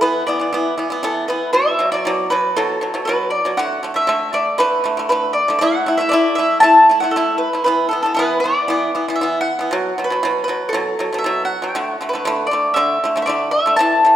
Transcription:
0.01 pipa E3 B3, mandolin B4
0.27 pipa E3 B3, mandolin D5
0.40 pipa E3 B3
0.53 pipa E3 B3
0.78 pipa E3 B3
0.90 pipa E3 B3
1.03 pipa E3 B3, mandolin A4
1.28 pipa E3 B3, mandolin B4
1.53 pipa B2 F#3, mandolin E5
1.79 pipa B2 F#3
1.92 pipa B2 F#3, mandolin D5
2.05 pipa B2 F#3
2.30 pipa B2 F#3, mandolin B4
2.56 pipa B2 F#3, mandolin A4
2.81 pipa B2 F#3
2.94 pipa B2 F#3
3.05 pipa B2 F#3, mandolin B4
3.30 mandolin D5
3.45 pipa B2 F#3
3.57 pipa D3 A3, mandolin F#5
3.83 pipa D3 A3
3.94 pipa D3 A3, mandolin E5
4.07 pipa D3 A3
4.33 pipa D3 A3, mandolin D5
4.58 pipa D3 A3, mandolin B4
4.84 pipa D3 A3
4.97 pipa D3 A3
5.09 pipa D3 A3, mandolin B4
5.33 mandolin D5
5.48 pipa D3 A3
5.59 pipa A3 E4, mandolin F#5
5.86 pipa A3 E4
5.98 pipa A3 E4, mandolin E5
6.09 pipa A3, mandolin D5
6.13 pipa E4
6.35 pipa A3 E4, mandolin E5
6.60 pipa A3 E4, mandolin A5
6.89 pipa A3 E4
7.00 pipa A3 E4, mandolin F#5
7.11 mandolin A4
7.16 pipa A3 E4
7.38 mandolin B4
7.53 pipa A3 E4
7.64 pipa E3 B3, mandolin B4
7.89 pipa E3, mandolin A4
7.93 pipa B3
8.03 pipa E3 B3, mandolin A4
8.15 pipa E3, mandolin B4
8.19 pipa B3
8.40 pipa E3, mandolin D5
8.45 pipa B3
8.68 pipa E3 B3
8.95 pipa E3 B3
9.08 pipa E3 B3
9.16 mandolin E5
9.21 pipa E3 B3
9.41 mandolin F#5
9.59 pipa E3 B3
9.71 pipa B2 F#3
9.98 pipa B2 F#3
10.04 mandolin B4
10.10 pipa B2 F#3
10.23 pipa B2 F#3
10.44 pipa B2, mandolin B4
10.49 pipa F#3
10.69 pipa B2, mandolin A4
10.74 pipa F#3
10.99 pipa B2 F#3
11.13 pipa B2 F#3
11.18 mandolin E5
11.24 pipa B2 F#3
11.45 mandolin F#5
11.62 pipa B2 F#3
11.75 pipa D3 A3
12.01 pipa D3 A3
12.09 mandolin B4
12.13 pipa D3 A3
12.25 pipa D3 A3
12.47 mandolin D5
12.51 pipa D3 A3
12.74 pipa D3 A3, mandolin E5
13.04 pipa D3 A3
13.16 pipa D3 A3
13.22 mandolin D5 E5
13.27 pipa D3 A3
13.51 mandolin E5
13.66 pipa D3 A3
13.76 pipa A2, mandolin A5
13.80 pipa E3
14.05 pipa A2 E3

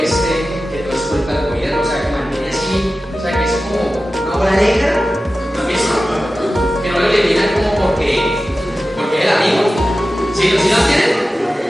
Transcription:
Already playing: tine electric piano A#3 A#4 C#5 F5
0.07 tine electric piano F#3 F#4
0.11 808-style bass F#1, grand piano A#4, tine electric piano A#4, kick
0.16 tine electric piano C#5
0.31 grand piano C#5
0.51 grand piano C#5
0.71 grand piano C5
0.92 grand piano A#4, snare
1.12 808-style bass F#1, grand piano G#4, kick
1.32 808-style bass F#1, grand piano A#4, kick
1.52 808-style bass F#1, kick
1.72 grand piano A#4
1.93 grand piano C#5
2.03 808-style bass F#1, kick
2.13 grand piano C#5
2.33 grand piano C5, snare
2.53 grand piano A#4, snare
2.73 808-style bass F#1, grand piano C#5, kick
3.04 cross-stick
3.11 808-style bass C#2, tine electric piano F#3 F#4 A#4, grand piano D#5
3.15 tine electric piano C#5
3.29 tine electric piano A#3 A#4
3.33 808-style bass A#1, grand piano A#4, tine electric piano C#5, kick, closed hi-hat
3.38 tine electric piano F5
3.54 grand piano C#5, closed hi-hat
3.73 grand piano C#5, closed hi-hat
3.94 grand piano C5, closed hi-hat
4.14 grand piano A#4, snare, closed hi-hat
4.34 808-style bass A#1, grand piano G#4, kick, closed hi-hat
4.54 808-style bass A#1, grand piano A#4, kick, closed hi-hat
4.74 808-style bass A#1, kick, closed hi-hat
4.94 grand piano A#4, closed hi-hat
5.14 808-style bass A#2, grand piano C#5, closed hi-hat
5.25 808-style bass A#1, kick
5.35 grand piano C#5, closed hi-hat
5.55 grand piano C5, snare, closed hi-hat
5.75 grand piano A#4, snare, closed hi-hat
5.93 tine electric piano A#3 A#4 C#5, grand piano C#5, closed hi-hat
5.98 tine electric piano F5
6.15 closed hi-hat
6.26 cross-stick
6.35 grand piano D#5, closed hi-hat
6.51 tine electric piano F#3 F#4
6.55 808-style bass F#1, grand piano A#4, tine electric piano A#4, kick, closed hi-hat
6.60 tine electric piano C#5
6.75 grand piano C#5, closed hi-hat
6.96 grand piano C#5, closed hi-hat
7.15 grand piano C5, closed hi-hat
7.36 grand piano A#4, snare, closed hi-hat
7.56 808-style bass F#1, grand piano G#4, kick, closed hi-hat
7.76 808-style bass F#1, grand piano A#4, kick, closed hi-hat
7.96 808-style bass F#1, kick, closed hi-hat
8.17 grand piano A#4, closed hi-hat
8.37 grand piano C#5, open hi-hat
8.47 808-style bass F#1, kick
8.57 grand piano C#5, closed hi-hat
8.77 grand piano C5, snare, closed hi-hat
8.97 grand piano A#4
9.17 grand piano C#5
9.55 tine electric piano F#3 F#4 A#4, grand piano D#5
9.60 tine electric piano C#5
9.73 tine electric piano A#3 A#4
9.77 808-style bass A#1, tine electric piano C#5, grand piano A#5, kick, closed hi-hat, crash
9.82 tine electric piano F5
9.98 grand piano C#6, closed hi-hat
10.18 grand piano C#6, closed hi-hat
10.38 grand piano C6, closed hi-hat
10.58 grand piano A#5, snare, closed hi-hat
10.78 808-style bass A#1, grand piano G#5, kick, closed hi-hat

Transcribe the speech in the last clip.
este, que todo es culpa del gobierno, o sea, que mantiene así, o sea, que es como una obra negra, ¿no? Que no lo eliminan como porque, porque es el amigo. ¿Sí, ¿Sí lo tienen?